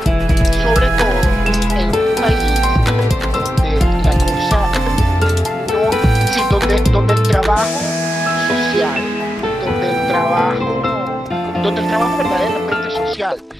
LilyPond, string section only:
\new Staff \with { instrumentName = "String section" } { \clef bass \time 4/4 \key a \minor \tempo 4 = 128 << { <e gis' b'>1 | <c g'>1 | <f d' a'>1 | a1 |
<e, gis b>1 | <a, c g>1 | <f, a d'>1 | } \\ { e'1 | a1 | r1 | g1 |
e1~ | e1 | f1 | } >> }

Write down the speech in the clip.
sobre todo en un país donde la cosa no, sí, donde, donde el trabajo social, donde el trabajo, donde el trabajo verdaderamente social